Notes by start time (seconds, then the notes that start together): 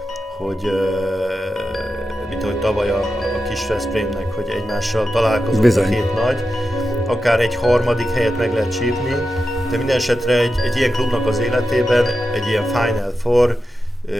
Already playing: C#5 F5
0.09 D#5 B5
0.46 F5
0.64 C#4 B5
0.83 G#4 C#5
1.19 B4
1.38 C#5
1.55 C#2 F#4 B4 D#5 B5
1.74 B4 C#5 G#6
1.93 B4 F#5
2.11 B4 B5
2.29 C#4 B4 C#5
2.48 G#4 B4 F#5
2.66 B4
2.84 B4 C#5
3.03 B4 D#5 B5
3.22 B4 C#5 G#6
3.40 B4 F#5
3.59 B4 B5
3.77 C#4 B4 C#5
3.96 G#4 B4 F#5
4.15 B4
4.32 B4 C#5
4.51 G#2 F#4 B4 D#5 B5
4.69 B4 C#5 G#6
4.89 B4 F#5
5.06 B4 B5
5.25 C#4 B4 C#5
5.43 G#4 B4 F#5
5.62 B4
5.80 B4 C#5
5.98 B4 D#5 B5
6.17 B4 C#5 G#6
6.35 B4 F#5
6.54 B4 B5
6.72 C#4 B4 C#5
6.90 G#4 B4 F#5
7.09 B4
7.27 B4 C#5
7.45 F#2 F#4 A#4 F5 A#5
7.64 A#4 C#5 F#6
7.82 A#4 F#5
8.00 A#4 A#5
8.18 C#4 A#4 D#5
8.36 F#4 A#4 F#5
8.57 A#4
8.74 A#4 D#5
8.91 A#4 F5 A#5
9.10 A#4 C#5 F#6
9.28 A#4 F#5
9.47 A#4 A#5
9.65 C#4 A#4 D#5
9.84 F#4 A#4 F#5
10.02 A#4
10.21 A#4 D#5
10.39 G#2 F#4 B4 D#5 B5
10.58 B4 C#5 G#6
10.76 B4 F#5
10.95 B4 B5
11.13 C#4 B4 C#5
11.32 G#4 B4 F#5
11.51 B4
11.68 B4 C#5
11.87 B4 D#5 B5
12.06 B4 C#5 G#6
12.24 B4 F#5
12.43 B4 B5
12.60 C#4 B4 C#5
12.79 G#4 B4 F#5